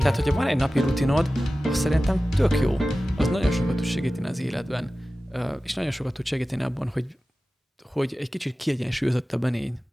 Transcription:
0.00 0.18 G2 medium
0.00 0.18 A#4 medium
0.00 kick soft
0.00 hi-hat pedal medium
0.00 ride medium
0.18 0.56 A4 medium
0.18 muted upright bass stroke soft
0.18 kick soft
0.30 0.59 F2 medium
0.30 kick soft
0.30 ride medium
0.59 0.87 D#2 medium
0.59 kick soft
0.59 hi-hat pedal medium
0.59 ride medium
0.76 1.15 A#3 medium
0.76 1.15 D4 medium
0.76 1.15 A4 medium
0.76 1.15 C5 medium
0.76 snare soft
0.76 ride soft
0.88 0.96 A#1 medium
0.88 kick soft
0.88 ride medium
0.96 1.06 A1 medium
1.07 1.16 F1 medium
1.17 1.45 C2 medium
1.17 kick soft
1.17 hi-hat pedal medium
1.17 ride medium
1.35 snare soft
1.35 ride medium
1.46 1.74 D2 medium
1.46 kick soft
1.46 ride medium
1.64 2.02 A#3 medium
1.64 2.02 D4 medium
1.64 2.03 A4 medium
1.64 2.03 C5 medium
1.64 ride soft
1.75 2.03 C2 medium
1.75 kick soft
1.75 hi-hat pedal medium
1.75 ride medium
1.93 kick medium
1.93 ride soft
2.04 2.32 A#1 medium
2.04 kick soft
2.04 ride medium
2.32 2.61 G1 medium
2.32 kick soft
2.32 hi-hat pedal medium
2.32 ride medium
2.51 2.61 A#3 medium
2.51 2.61 D4 medium
2.51 2.61 A4 medium
2.51 2.61 C5 medium
2.51 ride medium
2.61 2.90 A1 medium
2.61 kick soft
2.80 2.90 A#3 medium
2.80 2.90 D4 medium
2.80 2.90 A4 medium
2.80 2.90 C5 medium
2.90 3.18 B1 medium
2.90 kick soft
2.90 hi-hat pedal medium
2.90 ride medium
3.08 kick medium
3.08 ride soft
3.19 3.29 A#1 medium
3.19 3.31 A#3 medium
3.19 3.31 D4 medium
3.19 3.32 A4 medium
3.19 3.32 C5 medium
3.19 kick medium
3.19 snare medium
3.43 6.97 A#1 loud
3.43 7.01 A#3 medium
3.43 7.02 D4 medium
3.43 7.02 A4 medium
3.43 7.03 C5 medium
3.43 kick medium
3.43 crash medium

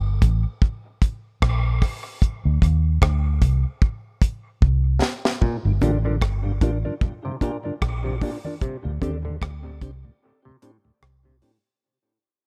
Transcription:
0.00 0.20 G1 loud
0.22 0.44 A1 medium
0.22 kick loud
0.22 closed hi-hat medium
0.62 kick loud
1.02 kick medium
1.02 closed hi-hat medium
1.42 1.80 A#1 medium
1.42 kick loud
1.42 cross-stick loud
1.82 kick medium
1.82 cross-stick medium
1.82 open hi-hat medium
2.22 kick loud
2.22 hi-hat pedal medium
2.45 2.61 D2 medium
2.62 3.00 D#2 medium
2.62 kick medium
2.62 closed hi-hat medium
3.02 3.39 D2 medium
3.02 kick loud
3.02 cross-stick loud
3.42 3.63 C2 medium
3.42 kick medium
3.42 closed hi-hat medium
3.82 kick loud
4.22 kick medium
4.22 closed hi-hat medium
4.62 4.99 C2 loud
4.62 kick loud
5.02 snare medium
5.25 snare medium
5.41 5.56 A#2 medium
5.41 kick medium
5.41 low conga medium
5.65 5.81 G1 medium
5.65 5.72 G2 medium
5.65 5.72 D3 medium
5.81 6.19 A1 medium
5.81 5.97 D3 medium
5.81 5.91 A#3 medium
5.81 5.96 D4 medium
5.81 5.92 F4 medium
5.81 5.97 F4 medium
5.81 5.92 G4 medium
5.81 5.97 A#4 medium
5.81 5.97 D5 medium
5.81 kick medium
5.81 closed hi-hat medium
5.81 high conga medium
5.81 low conga medium
6.05 6.12 G2 medium
6.05 6.16 D3 medium
6.05 6.12 D3 medium
6.05 6.14 D4 medium
6.05 6.14 F4 soft
6.05 6.14 A#4 medium
6.05 6.13 D5 medium
6.22 6.59 G1 medium
6.22 kick medium
6.22 cross-stick loud
6.45 6.52 G2 medium
6.45 6.52 D3 medium
6.61 6.83 A1 medium
6.61 6.71 A#3 medium
6.61 6.76 D4 medium
6.61 6.71 F4 medium
6.61 6.77 F4 medium
6.61 6.71 G4 medium
6.61 6.77 A#4 medium
6.61 6.77 D5 medium
6.61 kick loud
6.61 closed hi-hat medium
6.85 6.92 G2 medium
6.85 6.92 D3 medium
6.85 6.94 D4 medium
6.85 6.94 F4 medium
6.85 6.93 A#4 medium
6.85 6.93 D5 medium
7.01 kick loud
7.01 low conga medium
7.25 7.32 G2 medium
7.25 7.36 C3 medium
7.25 7.32 D3 medium
7.41 7.57 A#2 medium
7.41 7.51 A#3 medium
7.41 7.56 D4 medium
7.41 7.57 F4 medium
7.41 7.51 F4 medium
7.41 7.52 G4 medium
7.41 7.57 A#4 loud
7.41 7.57 D5 medium
7.41 kick medium
7.41 closed hi-hat medium
7.64 7.72 G2 medium
7.64 7.72 D3 medium
7.64 7.74 D4 medium
7.64 7.73 F4 medium
7.64 7.73 A#4 medium
7.64 7.73 D5 medium
7.82 8.19 A#1 medium
7.82 kick loud
7.82 cross-stick loud
8.04 8.12 G2 medium
8.04 8.15 C3 medium
8.04 8.12 D3 medium
8.21 8.37 A#2 medium
8.21 8.31 A#3 medium
8.21 8.36 D4 medium
8.21 8.31 F4 medium
8.21 8.37 F4 medium
8.21 8.32 G4 medium
8.21 8.37 A#4 medium
8.21 8.37 D5 medium
8.21 kick medium
8.21 open hi-hat medium
8.45 8.54 D4 medium
8.45 8.54 F4 medium
8.45 8.53 A#4 medium
8.45 8.53 D5 medium
8.45 high conga soft
8.62 8.77 C3 medium
8.62 kick loud
8.62 hi-hat pedal medium
8.62 low conga medium
8.85 8.92 D2 medium
8.85 9.01 D2 medium
8.85 8.92 A2 medium
9.01 9.39 D#2 medium
9.01 9.17 D3 medium
9.01 9.11 C4 medium
9.01 9.16 C4 medium
9.01 9.11 D4 medium
9.01 9.11 G4 medium
9.01 9.17 G4 medium
9.01 9.17 A4 medium
9.01 9.17 D5 medium
9.01 kick medium
9.01 closed hi-hat medium
9.25 9.32 D2 medium
9.25 9.32 A2 medium
9.25 9.36 D3 medium
9.42 9.79 D2 medium
9.42 kick loud
9.42 cross-stick loud
9.65 9.72 D2 medium
9.65 9.72 A2 medium
9.81 10.03 C2 medium
9.81 9.91 C4 medium
9.81 9.91 D4 medium
9.81 9.91 G4 medium
9.81 kick loud
9.81 closed hi-hat medium
10.05 10.12 D2 medium
10.05 10.12 A2 medium
10.45 10.52 D2 medium
10.45 10.52 A2 medium
10.45 10.56 C3 medium
10.62 10.77 A2 medium
10.62 10.71 C4 medium
10.62 10.72 D4 medium
10.62 10.72 G4 medium
10.62 closed hi-hat medium
10.85 10.92 D2 medium
10.85 10.92 A2 medium
11.02 11.40 C2 medium
11.02 cross-stick loud
11.25 11.32 D2 soft
11.25 11.32 A2 medium
11.25 11.36 C3 medium
11.42 11.57 A2 medium
11.42 11.51 C4 medium
11.42 11.52 D4 medium
11.42 11.52 G4 medium
11.42 open hi-hat medium

